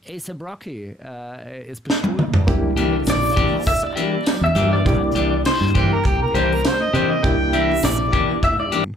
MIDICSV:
0, 0, Header, 1, 7, 480
1, 0, Start_track
1, 0, Tempo, 594059
1, 82, Time_signature, 4, 2, 24, 8
1, 7146, End_track
2, 0, Start_track
2, 0, Title_t, "Clean electric guitar"
2, 0, Program_c, 0, 27
2, 2503, Note_on_c, 0, 74, 81
2, 2959, Note_off_c, 0, 74, 0
2, 2967, Note_on_c, 0, 76, 78
2, 3095, Note_off_c, 0, 76, 0
2, 3095, Note_on_c, 0, 74, 73
2, 3557, Note_off_c, 0, 74, 0
2, 3585, Note_on_c, 0, 76, 77
2, 3810, Note_off_c, 0, 76, 0
2, 3820, Note_on_c, 0, 74, 84
2, 4392, Note_off_c, 0, 74, 0
2, 4412, Note_on_c, 0, 72, 80
2, 4641, Note_off_c, 0, 72, 0
2, 6340, Note_on_c, 0, 74, 86
2, 6798, Note_off_c, 0, 74, 0
2, 6819, Note_on_c, 0, 76, 76
2, 6932, Note_off_c, 0, 76, 0
2, 6946, Note_on_c, 0, 74, 85
2, 7146, Note_off_c, 0, 74, 0
2, 7146, End_track
3, 0, Start_track
3, 0, Title_t, "Harmonica"
3, 0, Program_c, 1, 22
3, 4665, Note_on_c, 1, 67, 79
3, 4771, Note_off_c, 1, 67, 0
3, 4791, Note_on_c, 1, 70, 80
3, 4894, Note_on_c, 1, 67, 85
3, 4906, Note_off_c, 1, 70, 0
3, 5005, Note_off_c, 1, 67, 0
3, 5029, Note_on_c, 1, 70, 74
3, 5143, Note_on_c, 1, 72, 69
3, 5156, Note_off_c, 1, 70, 0
3, 5250, Note_off_c, 1, 72, 0
3, 5278, Note_on_c, 1, 70, 69
3, 5393, Note_on_c, 1, 72, 75
3, 5405, Note_off_c, 1, 70, 0
3, 5514, Note_on_c, 1, 75, 78
3, 5526, Note_off_c, 1, 72, 0
3, 5627, Note_on_c, 1, 72, 70
3, 5639, Note_off_c, 1, 75, 0
3, 5748, Note_on_c, 1, 75, 76
3, 5760, Note_off_c, 1, 72, 0
3, 5859, Note_on_c, 1, 79, 85
3, 5871, Note_off_c, 1, 75, 0
3, 6102, Note_on_c, 1, 76, 91
3, 6114, Note_off_c, 1, 79, 0
3, 6326, Note_off_c, 1, 76, 0
3, 7146, End_track
4, 0, Start_track
4, 0, Title_t, "Reed electric piano"
4, 0, Program_c, 2, 4
4, 1996, Note_on_c, 2, 58, 67
4, 2003, Note_on_c, 2, 62, 65
4, 2011, Note_on_c, 2, 64, 62
4, 2011, Note_on_c, 2, 67, 76
4, 3888, Note_off_c, 2, 58, 0
4, 3892, Note_off_c, 2, 62, 0
4, 3896, Note_off_c, 2, 64, 0
4, 3896, Note_off_c, 2, 67, 0
4, 3922, Note_on_c, 2, 58, 58
4, 3924, Note_on_c, 2, 62, 54
4, 3928, Note_on_c, 2, 64, 54
4, 3936, Note_on_c, 2, 67, 62
4, 5810, Note_off_c, 2, 58, 0
4, 5811, Note_off_c, 2, 62, 0
4, 5814, Note_off_c, 2, 64, 0
4, 5818, Note_off_c, 2, 67, 0
4, 5842, Note_on_c, 2, 58, 71
4, 5847, Note_on_c, 2, 62, 65
4, 5854, Note_on_c, 2, 64, 67
4, 5854, Note_on_c, 2, 67, 78
4, 7146, Note_off_c, 2, 58, 0
4, 7146, Note_off_c, 2, 62, 0
4, 7146, Note_off_c, 2, 64, 0
4, 7146, Note_off_c, 2, 67, 0
4, 7146, End_track
5, 0, Start_track
5, 0, Title_t, "Clean electric guitar"
5, 0, Program_c, 3, 27
5, 2235, Note_on_c, 3, 67, 69
5, 2240, Note_on_c, 3, 62, 66
5, 2248, Note_on_c, 3, 58, 62
5, 2249, Note_on_c, 3, 52, 58
5, 2387, Note_off_c, 3, 67, 0
5, 2389, Note_off_c, 3, 62, 0
5, 2393, Note_off_c, 3, 58, 0
5, 2394, Note_off_c, 3, 52, 0
5, 2718, Note_on_c, 3, 67, 63
5, 2724, Note_on_c, 3, 62, 58
5, 2729, Note_on_c, 3, 58, 52
5, 2732, Note_on_c, 3, 52, 48
5, 2869, Note_off_c, 3, 67, 0
5, 2871, Note_off_c, 3, 62, 0
5, 2874, Note_off_c, 3, 58, 0
5, 2875, Note_off_c, 3, 52, 0
5, 3198, Note_on_c, 3, 67, 63
5, 3203, Note_on_c, 3, 62, 56
5, 3208, Note_on_c, 3, 58, 56
5, 3211, Note_on_c, 3, 52, 55
5, 3348, Note_off_c, 3, 67, 0
5, 3351, Note_off_c, 3, 62, 0
5, 3353, Note_off_c, 3, 58, 0
5, 3355, Note_off_c, 3, 52, 0
5, 3682, Note_on_c, 3, 67, 67
5, 3689, Note_on_c, 3, 62, 60
5, 3695, Note_on_c, 3, 52, 56
5, 3695, Note_on_c, 3, 58, 55
5, 3830, Note_off_c, 3, 67, 0
5, 3834, Note_off_c, 3, 62, 0
5, 3837, Note_off_c, 3, 52, 0
5, 3837, Note_off_c, 3, 58, 0
5, 4163, Note_on_c, 3, 67, 63
5, 4170, Note_on_c, 3, 62, 56
5, 4174, Note_on_c, 3, 58, 52
5, 4178, Note_on_c, 3, 52, 52
5, 4311, Note_off_c, 3, 67, 0
5, 4315, Note_off_c, 3, 62, 0
5, 4317, Note_off_c, 3, 58, 0
5, 4318, Note_off_c, 3, 52, 0
5, 4643, Note_on_c, 3, 67, 66
5, 4653, Note_on_c, 3, 62, 58
5, 4657, Note_on_c, 3, 58, 53
5, 4661, Note_on_c, 3, 52, 50
5, 4791, Note_off_c, 3, 67, 0
5, 4796, Note_off_c, 3, 62, 0
5, 4798, Note_off_c, 3, 58, 0
5, 4800, Note_off_c, 3, 52, 0
5, 5127, Note_on_c, 3, 67, 74
5, 5134, Note_on_c, 3, 62, 64
5, 5137, Note_on_c, 3, 58, 65
5, 5142, Note_on_c, 3, 52, 61
5, 5273, Note_off_c, 3, 67, 0
5, 5276, Note_off_c, 3, 62, 0
5, 5278, Note_off_c, 3, 58, 0
5, 5280, Note_off_c, 3, 52, 0
5, 5604, Note_on_c, 3, 67, 68
5, 5607, Note_on_c, 3, 62, 69
5, 5614, Note_on_c, 3, 58, 64
5, 5620, Note_on_c, 3, 52, 58
5, 5751, Note_off_c, 3, 67, 0
5, 5753, Note_off_c, 3, 62, 0
5, 5756, Note_off_c, 3, 58, 0
5, 5759, Note_off_c, 3, 52, 0
5, 6086, Note_on_c, 3, 67, 70
5, 6090, Note_on_c, 3, 62, 67
5, 6097, Note_on_c, 3, 58, 63
5, 6102, Note_on_c, 3, 52, 59
5, 6232, Note_off_c, 3, 67, 0
5, 6234, Note_off_c, 3, 62, 0
5, 6238, Note_off_c, 3, 58, 0
5, 6240, Note_off_c, 3, 52, 0
5, 6566, Note_on_c, 3, 67, 62
5, 6572, Note_on_c, 3, 62, 59
5, 6580, Note_on_c, 3, 58, 58
5, 6582, Note_on_c, 3, 52, 50
5, 6712, Note_off_c, 3, 67, 0
5, 6715, Note_off_c, 3, 62, 0
5, 6719, Note_off_c, 3, 58, 0
5, 6720, Note_off_c, 3, 52, 0
5, 7046, Note_on_c, 3, 67, 69
5, 7052, Note_on_c, 3, 62, 61
5, 7055, Note_on_c, 3, 58, 59
5, 7063, Note_on_c, 3, 52, 60
5, 7146, Note_off_c, 3, 52, 0
5, 7146, Note_off_c, 3, 58, 0
5, 7146, Note_off_c, 3, 62, 0
5, 7146, Note_off_c, 3, 67, 0
5, 7146, End_track
6, 0, Start_track
6, 0, Title_t, "Fingered electric bass"
6, 0, Program_c, 4, 33
6, 2002, Note_on_c, 4, 36, 87
6, 2451, Note_off_c, 4, 36, 0
6, 2479, Note_on_c, 4, 34, 86
6, 2706, Note_off_c, 4, 34, 0
6, 3566, Note_on_c, 4, 40, 80
6, 3675, Note_off_c, 4, 40, 0
6, 3680, Note_on_c, 4, 43, 96
6, 3926, Note_on_c, 4, 36, 94
6, 3938, Note_off_c, 4, 43, 0
6, 4149, Note_off_c, 4, 36, 0
6, 4159, Note_on_c, 4, 36, 82
6, 4386, Note_off_c, 4, 36, 0
6, 4531, Note_on_c, 4, 43, 83
6, 4862, Note_off_c, 4, 43, 0
6, 4889, Note_on_c, 4, 36, 85
6, 5003, Note_off_c, 4, 36, 0
6, 5124, Note_on_c, 4, 36, 80
6, 5348, Note_off_c, 4, 36, 0
6, 5603, Note_on_c, 4, 48, 87
6, 5828, Note_off_c, 4, 48, 0
6, 5852, Note_on_c, 4, 36, 90
6, 6296, Note_off_c, 4, 36, 0
6, 6329, Note_on_c, 4, 34, 88
6, 6550, Note_off_c, 4, 34, 0
6, 7146, End_track
7, 0, Start_track
7, 0, Title_t, "Drums"
7, 1533, Note_on_c, 9, 38, 69
7, 1614, Note_off_c, 9, 38, 0
7, 1647, Note_on_c, 9, 48, 74
7, 1728, Note_off_c, 9, 48, 0
7, 1768, Note_on_c, 9, 47, 80
7, 1849, Note_off_c, 9, 47, 0
7, 1887, Note_on_c, 9, 43, 94
7, 1968, Note_off_c, 9, 43, 0
7, 2001, Note_on_c, 9, 42, 77
7, 2003, Note_on_c, 9, 36, 100
7, 2082, Note_off_c, 9, 42, 0
7, 2084, Note_off_c, 9, 36, 0
7, 2239, Note_on_c, 9, 42, 59
7, 2320, Note_off_c, 9, 42, 0
7, 2478, Note_on_c, 9, 42, 78
7, 2478, Note_on_c, 9, 54, 97
7, 2485, Note_on_c, 9, 38, 100
7, 2559, Note_off_c, 9, 42, 0
7, 2559, Note_off_c, 9, 54, 0
7, 2565, Note_off_c, 9, 38, 0
7, 2723, Note_on_c, 9, 42, 62
7, 2724, Note_on_c, 9, 36, 81
7, 2804, Note_off_c, 9, 42, 0
7, 2805, Note_off_c, 9, 36, 0
7, 2963, Note_on_c, 9, 42, 84
7, 2964, Note_on_c, 9, 36, 83
7, 3044, Note_off_c, 9, 42, 0
7, 3045, Note_off_c, 9, 36, 0
7, 3206, Note_on_c, 9, 42, 63
7, 3286, Note_off_c, 9, 42, 0
7, 3445, Note_on_c, 9, 42, 82
7, 3445, Note_on_c, 9, 54, 106
7, 3451, Note_on_c, 9, 38, 113
7, 3526, Note_off_c, 9, 42, 0
7, 3526, Note_off_c, 9, 54, 0
7, 3532, Note_off_c, 9, 38, 0
7, 3684, Note_on_c, 9, 42, 60
7, 3765, Note_off_c, 9, 42, 0
7, 3926, Note_on_c, 9, 36, 104
7, 3926, Note_on_c, 9, 42, 75
7, 4007, Note_off_c, 9, 36, 0
7, 4007, Note_off_c, 9, 42, 0
7, 4165, Note_on_c, 9, 42, 61
7, 4246, Note_off_c, 9, 42, 0
7, 4405, Note_on_c, 9, 42, 73
7, 4405, Note_on_c, 9, 54, 103
7, 4412, Note_on_c, 9, 38, 95
7, 4486, Note_off_c, 9, 42, 0
7, 4486, Note_off_c, 9, 54, 0
7, 4493, Note_off_c, 9, 38, 0
7, 4645, Note_on_c, 9, 42, 57
7, 4649, Note_on_c, 9, 36, 80
7, 4726, Note_off_c, 9, 42, 0
7, 4729, Note_off_c, 9, 36, 0
7, 4889, Note_on_c, 9, 36, 77
7, 4890, Note_on_c, 9, 42, 76
7, 4970, Note_off_c, 9, 36, 0
7, 4970, Note_off_c, 9, 42, 0
7, 5130, Note_on_c, 9, 42, 51
7, 5211, Note_off_c, 9, 42, 0
7, 5369, Note_on_c, 9, 42, 76
7, 5369, Note_on_c, 9, 54, 103
7, 5376, Note_on_c, 9, 38, 112
7, 5450, Note_off_c, 9, 42, 0
7, 5450, Note_off_c, 9, 54, 0
7, 5457, Note_off_c, 9, 38, 0
7, 5611, Note_on_c, 9, 42, 53
7, 5692, Note_off_c, 9, 42, 0
7, 5850, Note_on_c, 9, 42, 75
7, 5851, Note_on_c, 9, 36, 104
7, 5931, Note_off_c, 9, 36, 0
7, 5931, Note_off_c, 9, 42, 0
7, 6085, Note_on_c, 9, 42, 58
7, 6166, Note_off_c, 9, 42, 0
7, 6325, Note_on_c, 9, 42, 71
7, 6325, Note_on_c, 9, 54, 106
7, 6332, Note_on_c, 9, 38, 95
7, 6406, Note_off_c, 9, 42, 0
7, 6406, Note_off_c, 9, 54, 0
7, 6413, Note_off_c, 9, 38, 0
7, 6571, Note_on_c, 9, 36, 78
7, 6572, Note_on_c, 9, 42, 59
7, 6651, Note_off_c, 9, 36, 0
7, 6652, Note_off_c, 9, 42, 0
7, 6808, Note_on_c, 9, 42, 81
7, 6810, Note_on_c, 9, 36, 79
7, 6889, Note_off_c, 9, 42, 0
7, 6891, Note_off_c, 9, 36, 0
7, 7046, Note_on_c, 9, 42, 61
7, 7127, Note_off_c, 9, 42, 0
7, 7146, End_track
0, 0, End_of_file